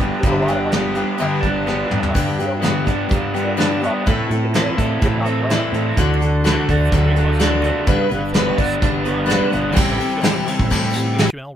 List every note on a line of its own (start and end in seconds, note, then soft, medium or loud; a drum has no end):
0.00 0.23 G2 medium
0.00 0.25 G3 soft
0.00 0.70 B3 medium
0.00 2.13 B3 medium
0.00 0.25 B3 soft
0.00 0.71 D4 medium
0.00 2.12 D4 medium
0.00 0.25 D4 medium
0.00 0.46 G4 medium
0.00 2.12 G4 medium
0.00 0.24 G4 medium
0.23 1.01 G1 medium
0.23 0.49 G2 medium
0.23 0.49 D3 medium
0.23 0.49 G3 medium
0.23 0.49 B3 medium
0.23 0.47 G4 medium
0.23 kick loud
0.23 closed hi-hat medium
0.27 0.49 D4 medium
0.48 0.72 G3 medium
0.48 0.73 B3 medium
0.48 0.73 D4 medium
0.48 0.72 G4 medium
0.48 closed hi-hat medium
0.72 0.96 G3 medium
0.72 0.96 B3 medium
0.72 0.95 D4 medium
0.72 0.95 G4 medium
0.72 snare loud
0.72 closed hi-hat medium
0.95 1.19 G3 soft
0.95 1.19 B3 medium
0.95 1.20 D4 soft
0.95 1.19 G4 medium
0.95 closed hi-hat medium
1.18 1.44 G2 medium
1.18 1.44 D3 medium
1.18 1.44 G3 medium
1.18 1.44 B3 medium
1.18 1.43 D4 medium
1.18 1.43 G4 medium
1.18 closed hi-hat medium
1.41 1.82 G1 medium
1.41 2.14 D4 medium
1.41 1.67 G4 medium
1.41 kick medium
1.41 closed hi-hat medium
1.45 1.66 G3 soft
1.45 1.66 B3 soft
1.45 1.66 D4 medium
1.67 1.91 G3 medium
1.67 1.91 B3 medium
1.67 1.91 D4 medium
1.67 1.90 G4 medium
1.67 snare medium
1.91 2.11 G2 medium
1.91 2.14 G3 soft
1.91 2.14 B3 soft
1.91 2.14 D4 soft
1.91 2.14 G4 soft
1.91 mid tom medium
2.03 floor tom medium
2.14 2.39 G2 medium
2.14 2.73 G2 medium
2.14 2.39 D3 medium
2.14 2.39 G3 medium
2.14 2.38 B3 medium
2.14 2.38 D4 medium
2.14 2.38 G4 medium
2.14 kick loud
2.14 crash medium
2.39 2.61 G3 soft
2.39 2.62 B3 medium
2.39 2.62 D4 medium
2.39 2.62 G4 medium
2.39 closed hi-hat medium
2.62 2.87 G2 medium
2.62 2.86 D3 medium
2.62 2.86 G3 medium
2.62 2.86 B3 medium
2.62 2.86 D4 medium
2.62 2.84 G4 medium
2.62 snare loud
2.62 closed hi-hat medium
2.86 3.06 G2 medium
2.86 3.08 G3 soft
2.86 3.08 B3 soft
2.86 3.09 D4 medium
2.86 3.10 G4 medium
2.86 kick medium
2.86 closed hi-hat medium
3.09 3.88 G2 loud
3.09 3.34 G3 medium
3.09 3.33 B3 medium
3.09 3.33 D4 medium
3.09 3.33 G4 medium
3.09 kick loud
3.09 closed hi-hat medium
3.34 3.56 G3 soft
3.34 3.56 B3 soft
3.34 3.57 D4 medium
3.34 3.57 G4 medium
3.34 closed hi-hat medium
3.57 3.82 G2 medium
3.57 3.82 D3 medium
3.57 3.82 G3 medium
3.57 3.81 B3 medium
3.57 3.82 D4 medium
3.57 3.80 G4 loud
3.57 snare loud
3.57 closed hi-hat medium
3.81 4.06 G3 soft
3.81 4.06 B3 soft
3.81 4.06 D4 soft
3.81 4.06 G4 medium
3.81 closed hi-hat medium
4.06 4.30 A2 medium
4.06 4.16 A2 medium
4.06 4.30 E3 medium
4.06 4.30 C4 medium
4.06 4.30 E4 medium
4.06 4.30 A4 medium
4.06 kick loud
4.06 closed hi-hat medium
4.30 4.69 A2 medium
4.30 4.54 C4 soft
4.30 4.54 E4 medium
4.30 4.54 A4 medium
4.30 closed hi-hat medium
4.54 4.78 A2 medium
4.54 4.78 E3 medium
4.54 4.79 C4 medium
4.54 4.78 E4 loud
4.54 4.77 A4 loud
4.54 snare loud
4.54 closed hi-hat medium
4.78 4.97 A2 medium
4.78 5.01 C4 soft
4.78 5.02 E4 soft
4.78 5.02 A4 medium
4.78 kick medium
4.78 closed hi-hat medium
5.02 5.60 A2 loud
5.02 5.25 E3 medium
5.02 5.26 C4 medium
5.02 5.26 E4 medium
5.02 5.24 A4 medium
5.02 kick loud
5.02 closed hi-hat medium
5.25 5.51 C4 soft
5.25 5.50 E4 soft
5.25 5.49 A4 medium
5.25 closed hi-hat medium
5.50 5.74 A2 medium
5.50 5.74 E3 medium
5.50 5.74 C4 medium
5.50 5.74 E4 medium
5.50 5.73 A4 medium
5.50 snare loud
5.50 closed hi-hat medium
5.72 5.92 A2 medium
5.72 5.97 C4 soft
5.72 5.98 E4 soft
5.72 5.97 A4 soft
5.72 closed hi-hat medium
5.97 6.55 D2 medium
5.97 6.21 D3 medium
5.97 6.21 D4 medium
5.97 6.21 F#4 medium
5.97 6.20 A4 medium
5.97 kick loud
5.97 closed hi-hat medium
6.21 6.44 D4 medium
6.21 6.43 F#4 medium
6.21 6.44 A4 medium
6.21 closed hi-hat medium
6.44 6.68 D3 medium
6.44 7.17 A3 medium
6.44 6.69 D4 medium
6.44 6.68 F#4 medium
6.44 6.68 A4 loud
6.44 snare loud
6.44 closed hi-hat medium
6.69 6.88 D2 medium
6.69 6.92 D4 medium
6.69 6.92 F#4 soft
6.69 6.92 A4 medium
6.69 kick medium
6.69 closed hi-hat medium
6.92 7.70 D2 medium
6.92 7.16 D3 medium
6.92 7.87 F#3 medium
6.92 7.16 D4 medium
6.92 7.16 F#4 medium
6.92 7.15 A4 medium
6.92 kick loud
6.92 closed hi-hat medium
7.16 7.61 A3 medium
7.16 7.38 D4 medium
7.16 7.38 F#4 soft
7.16 7.40 A4 medium
7.16 closed hi-hat medium
7.39 7.63 D3 medium
7.39 7.63 D4 medium
7.39 7.62 F#4 loud
7.39 7.61 A4 medium
7.39 snare loud
7.39 closed hi-hat medium
7.62 7.87 A3 medium
7.62 7.86 D4 soft
7.62 7.87 F#4 soft
7.62 7.86 A4 soft
7.62 closed hi-hat medium
7.86 7.97 G1 loud
7.86 9.05 G2 medium
7.86 8.11 G3 medium
7.86 8.09 B3 medium
7.86 8.11 D4 medium
7.86 8.08 B4 medium
7.86 kick loud
7.86 closed hi-hat medium
8.09 8.50 G1 medium
8.09 8.34 B3 medium
8.09 8.33 D4 soft
8.09 8.34 B4 medium
8.09 closed hi-hat medium
8.34 8.58 G3 medium
8.34 8.59 B3 medium
8.34 8.58 D4 medium
8.34 8.57 B4 medium
8.34 snare loud
8.34 closed hi-hat medium
8.58 8.78 G1 medium
8.58 8.82 B3 soft
8.58 8.81 D4 medium
8.58 8.82 B4 medium
8.58 kick medium
8.58 closed hi-hat medium
8.82 9.40 G1 medium
8.82 9.06 G3 medium
8.82 9.04 B3 medium
8.82 9.05 D4 medium
8.82 9.04 B4 medium
8.82 kick loud
8.82 closed hi-hat medium
9.05 9.26 B3 soft
9.05 9.25 D4 soft
9.05 9.26 B4 medium
9.05 closed hi-hat medium
9.26 9.51 G3 medium
9.26 9.50 B3 medium
9.26 9.51 D4 medium
9.26 9.49 B4 medium
9.26 closed hi-hat medium
9.31 snare loud
9.50 9.73 G1 medium
9.50 9.73 B3 soft
9.50 9.73 D4 soft
9.50 9.73 B4 soft
9.50 closed hi-hat medium
9.72 9.98 A2 medium
9.72 9.98 E3 medium
9.72 9.98 G3 medium
9.72 9.99 C4 loud
9.72 9.96 G4 medium
9.72 crash loud
9.72 crash medium
9.77 9.96 A1 loud
9.77 11.30 C4 medium
9.77 11.30 E4 medium
9.77 11.30 G4 medium
9.77 11.30 A4 medium
9.77 kick loud
9.98 10.20 G3 medium
9.98 10.22 C4 medium
9.98 10.22 G4 medium
9.98 crash medium
10.21 10.46 E3 medium
10.21 10.46 G3 medium
10.21 10.45 C4 medium
10.21 10.44 G4 medium
10.21 snare loud
10.21 crash medium
10.46 10.70 G3 medium
10.46 10.70 C4 medium
10.46 10.70 G4 medium
10.46 crash medium
10.59 10.69 A1 loud
10.59 kick medium
10.70 10.95 A2 medium
10.70 11.29 A2 loud
10.70 10.95 E3 medium
10.70 10.95 G3 loud
10.70 10.94 C4 medium
10.70 10.93 G4 loud
10.70 kick medium
10.70 crash medium
10.84 snare soft
10.94 11.18 G3 soft
10.94 11.18 C4 medium
10.94 11.18 G4 medium
10.94 crash medium
11.18 11.30 E3 medium
11.18 11.30 G3 medium
11.18 11.30 C4 medium
11.18 11.30 G4 medium
11.18 snare loud
11.18 crash medium